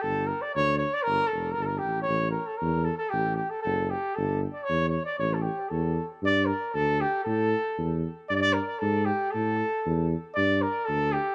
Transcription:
X:1
M:2/4
L:1/16
Q:"Swing 16ths" 1/4=116
K:none
V:1 name="Trumpet"
A2 _B d ^c2 c d | _B2 A2 B/2 A/2 B G2 | ^c2 _B A B2 A A | G2 G A A2 G2 |
A2 z d ^c2 c d | ^c A G2 A3 z | d2 _B2 A2 G2 | A6 z2 |
d/2 d/2 d _B2 A2 G2 | A6 z2 | d2 _B2 A2 G2 |]
V:2 name="Tuba" clef=bass
G,,,4 D,,4 | G,,,2 F,,,2 G,,,2 A,,,2 | A,,,4 E,,4 | A,,,4 ^F,,,4 |
G,,,4 E,,4 | A,,,4 E,,4 | G,,4 D,,4 | A,,4 E,,4 |
G,,4 ^G,,4 | A,,4 E,,4 | G,,4 D,,4 |]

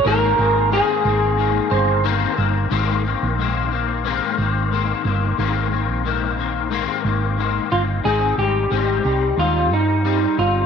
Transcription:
X:1
M:4/4
L:1/16
Q:"Swing 16ths" 1/4=90
K:Ab
V:1 name="Clean electric guitar"
B2 A4 z4 c2 z4 | z16 | z16 | z16 |]
V:2 name="Clean electric guitar"
B4 A8 z4 | z16 | z12 z2 F2 | A2 G6 F2 E4 F2 |]
V:3 name="Clean electric guitar"
[A,,E,B,C]2 [E,B,C]2 [A,,E,B,C]2 [E,B,C]2 [A,,E,B,C]2 [E,B,C]2 [E,B,C]2 [E,B,C]2 | [A,,E,B,C]2 [E,B,C]2 [A,,E,B,C]2 [E,B,C]2 [A,,E,B,C]2 [E,B,C]2 [A,,E,B,C]2 [E,B,C]2 | [A,,E,B,C]2 [E,B,C]2 [A,,E,B,C]2 [E,B,C]2 [A,,E,B,C]2 [E,B,C]2 [A,,E,B,C]2 [E,B,C]2 | [A,,CE]2 [G,CE]2 [A,,G,CE]2 [G,CE]2 [A,,G,CE]2 [G,CE]2 [G,CE]2 [G,CE]2 |]
V:4 name="Fingered electric bass" clef=bass
A,,,2 A,,,3 z A,,,4 G,,,4 G,,,2 | A,,,3 B,,,6 z A,,,4 G,,,2 | A,,,3 B,,,6 z A,,,4 G,,,2 | A,,,2 A,,,2 A,,,2 C,,2 E,,2 G,,4 G,,,2 |]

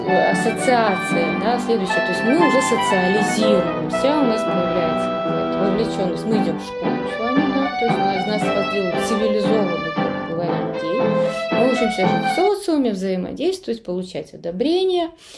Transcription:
X:1
M:4/4
L:1/16
Q:1/4=115
K:Em
V:1 name="Bandoneon"
a3 g f2 g4 z4 a2- | a g c'3 b a3 f e2 ^d2 e2- | e12 z4 | [K:G] z16 |
z16 | z16 |]
V:2 name="Violin section"
f3 e d2 d4 z4 e2- | e e a3 g f3 ^d c2 B2 B2- | B12 z4 | [K:G] z2 B4 d4 f2 g2 f2 |
e4 d2 c2 d6 z2 | z2 c4 e4 f2 g2 f2 |]
V:3 name="String section"
[A,DF]2 [A,DF]6 [B,=FG]8 | [CEG]2 [CEG]6 [B,^DA]8 | [B,EG]2 [B,EG]6 [B,EG]8 | [K:G] [B,DG]2 z2 [B,DG]2 z2 [B,DG]2 z2 [B,DG]2 z2 |
[CDG]2 z2 [CDG]2 z2 [CDG]2 z2 [CDG]2 z2 | [CEA]2 z2 [CEA]2 z2 [CEA]2 z2 [CEA]2 z2 |]
V:4 name="Grand piano" clef=bass
[D,,D,F,A,F]2 [A,,,A,,D,F,A,F]6 [G,,,G,,D,G,B,=F]8 | [C,,C,E,G,CG]2 [G,,,G,,E,G,CG]6 [B,,,B,,^D,A,B,F]8 | [E,,E,G,B,G]2 [B,,,B,,E,G,B,G]6 [E,,E,G,B,G]8 | [K:G] [G,,,G,,D,G,B,G]2 z2 [D,,D,G,B,G]2 z2 [G,,,G,,D,G,B,G]2 z2 [D,,D,G,B,G]2 z/2 E,,/2 =F,,/2 ^F,,/2 |
[G,,,G,,D,G,CG]2 z2 [G,,,G,,D,G,CG]2 z2 [G,,,G,,D,G,CG]2 z2 [G,,,G,,D,G,CG]2 z/2 F,,,/2 G,,,/2 _A,,,/2 | [A,,,A,,E,A,CA]2 z2 [E,,,E,,E,A,CA]2 z2 [A,,,A,,E,A,CA]2 z2 [E,,,E,,E,A,CA]2 z2 |]
V:5 name="Double bass" clef=bass
D,,2 A,,,6 G,,,8 | C,,2 G,,,6 B,,,8 | E,,2 B,,,6 E,,8 | [K:G] G,,,2 z2 D,,2 z2 G,,,2 z2 D,,2 =F,,,2 |
G,,,2 z2 G,,,2 z2 G,,,2 z2 G,,,2 G,,,2 | A,,,2 z2 E,,,2 z2 A,,,2 z2 E,,,2 z2 |]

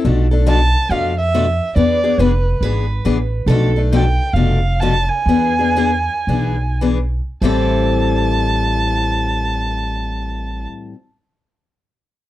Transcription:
X:1
M:4/4
L:1/16
Q:"Swing" 1/4=126
K:Am
V:1 name="Violin"
z4 a4 f2 e6 | d4 B4 z8 | z4 g4 f4 a2 ^g2- | ^g12 z4 |
a16- | a16 |]
V:2 name="Steel-string acoustic guitar"
z16 | z8 B8 | A3 z12 z | z16 |
c16- | c16 |]
V:3 name="Steel-string acoustic guitar"
[B,,F,A,DA]2 [A,DA]2 [B,,F,A,DA]2 z2 [B,,F,A,DA]2 z2 [B,,F,A,DA]2 z2 | [E,B,D^G]2 [B,DG]2 [E,B,DG]2 z2 [E,B,DG]2 z2 [E,B,DG]2 z2 | [B,,F,A,DA]2 [A,DA]2 [B,,F,A,DA]2 z2 [B,,F,A,DA]2 z2 [B,,F,A,DA]2 z2 | [E,B,D^G]2 [B,DG]2 [E,B,DG]2 z2 [E,B,DG]2 z2 [E,B,DG]2 z2 |
[A,,E,G,CEA]16- | [A,,E,G,CEA]16 |]
V:4 name="Upright bass" clef=bass
B,,,8 F,,8 | E,,4 F,,,4 ^G,,,4 A,,,4 | B,,,8 F,,,8 | E,,8 B,,,8 |
A,,,16- | A,,,16 |]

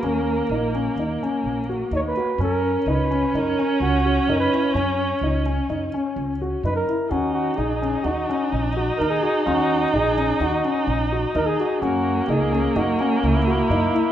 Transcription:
X:1
M:5/4
L:1/16
Q:1/4=127
K:F#mix
V:1 name="Flugelhorn"
A6 z8 z2 c B3 | A4 B4 A4 F4 A B3 | c6 z8 z2 B A3 | F2 F2 G4 F4 z4 A G3 |
F4 G4 F4 z4 A G3 | F4 G4 F4 E8 |]
V:2 name="Grand piano"
C4 D2 C2 D2 C4 F2 D2 F2 | C4 D2 C2 D2 C4 F2 D2 E2 | C4 D2 C2 D2 C4 F2 D2 E2 | C4 D2 C2 D2 C4 F2 D2 F2 |
C4 D2 C2 D2 C4 F2 D2 F2 | C4 D2 C2 D2 C4 F2 D2 E2 |]
V:3 name="Viola"
A,16- A,4 | C16- C4- | C16- C2 z2 | D16- D4- |
D16- D4 | A,16- A,4 |]
V:4 name="Upright bass" clef=bass
D,,4 A,,,4 D,,2 z2 A,,,4 D,,2 z2 | F,,4 C,,4 F,,2 z2 C,,4 F,,2 z2 | F,,4 C,,4 F,,2 z2 C,,4 F,,2 z2 | D,,4 A,,,4 D,,2 z2 A,,,4 D,,2 z2 |
D,,4 A,,,4 D,,2 z2 A,,,4 D,,2 z2 | F,,4 C,,4 F,,2 z2 C,,4 F,,2 z2 |]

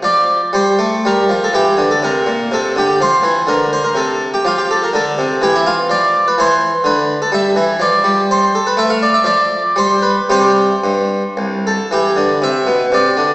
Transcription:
X:1
M:3/4
L:1/16
Q:1/4=122
K:F
V:1 name="Harpsichord"
d4 c4 B3 A | G3 A B4 A2 G2 | c4 B2 c B A3 G | F G A B A4 G E F2 |
[K:C] d3 B c4 B3 A | e4 d4 c2 A B | e f d e d4 c2 B2 | c8 z2 A2 |
G4 e4 d4 |]
V:2 name="Harpsichord" clef=bass
F,4 G,2 A,2 G,2 F,2 | E,2 D,2 C,2 B,,2 C,2 D,2 | F,2 E,2 D,4 C,4 | F,4 D,2 C,2 E,4 |
[K:C] F,4 E,4 D,4 | G,2 E,2 F,2 G,6 | A,4 F,4 G,4 | [C,G,G]4 G,,4 C,,4 |
E,2 D,2 C,2 B,,2 C,2 D,2 |]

